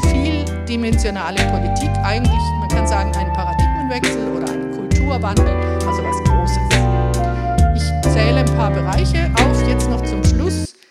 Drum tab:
HH |xxxxxx|xxxxxx|xxxxxx|xxxxxx|
CP |---x--|---x--|---x--|---x--|
BD |o-o--o|--o--o|o-o--o|-----o|